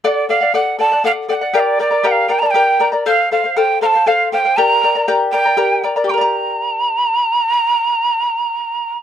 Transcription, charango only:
X:1
M:6/8
L:1/16
Q:3/8=80
K:Gm
V:1 name="Charango"
[Ad^f]2 [Adf] [df] [Adf]2 [Adf] [df] [Adf]2 [Adf] [df] | [GBdgb]2 [Bdgb] [Bdb] [GBdgb]2 [Bdgb] [Bdb] [GBdgb]2 [Bdgb] [Bdb] | [Acf]2 [Acf] [cf] [Acf]2 [Acf] [cf] [Acf]2 [Acf] [cf] | [GBdgb]2 [Bdgb] [Bdb] [GBdgb]2 [Bdgb] [Bdb] [GBdgb]2 [Bdgb] [Bdb] |
[GBdgb]12- | [GBdgb]12 |]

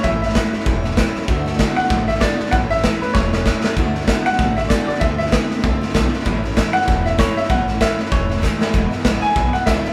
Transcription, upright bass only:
X:1
M:4/4
L:1/8
Q:"Swing" 1/4=193
K:A
V:1 name="Upright bass" clef=bass
A,,,3 z E,,,3 z | D,,3 z A,,,3 z | A,,,3 z E,,,3 z | D,,3 z A,,,3 z |
D,,3 z =C,, z B,,, z | A,,,3 z E,,,3 z | A,,,3 z E,,,3 z | E,,, z A,,, z B,,, z C,, z |]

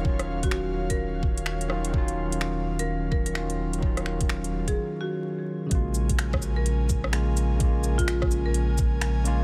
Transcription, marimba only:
X:1
M:4/4
L:1/16
Q:"Swing 16ths" 1/4=127
K:Ebm
V:1 name="Marimba"
z3 G G z2 B6 z3 | z6 z B2 z B B z4 | z6 z A2 z G6 | z6 z B2 z6 z |
z3 F F z2 B6 z3 |]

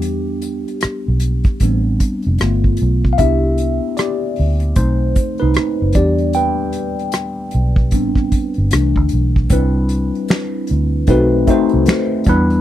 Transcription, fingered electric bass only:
X:1
M:4/4
L:1/16
Q:"Swing 16ths" 1/4=76
K:C
V:1 name="Fingered electric bass" clef=bass
E,,3 z2 B,,,2 z A,,,2 z F,,, G,,,2 B,,,2 | C,,3 z3 D,,2 B,,,2 z C,, z ^F,,, E,,2- | E,,3 z3 B,,,2 A,,,2 z G,,, C,, D,, B,,,2 | C,,3 z3 D,,2 B,,,2 z C,, z2 E,,2 |]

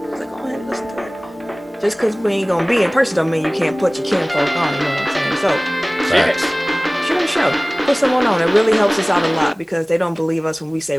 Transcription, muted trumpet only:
X:1
M:4/4
L:1/8
Q:1/4=176
K:F
V:1 name="Muted trumpet"
z8 | z8 | z8 | z f3 e2 d2 |
c2 A2 c2 c2 | d2 z f3 z2 | z8 |]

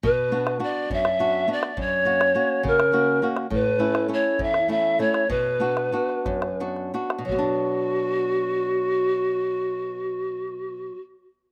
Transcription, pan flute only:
X:1
M:6/8
L:1/8
Q:3/8=65
K:Bm
V:1 name="Pan flute"
B2 d e2 d | c3 ^A2 z | B2 c e e c | B4 z2 |
F6- | F6 |]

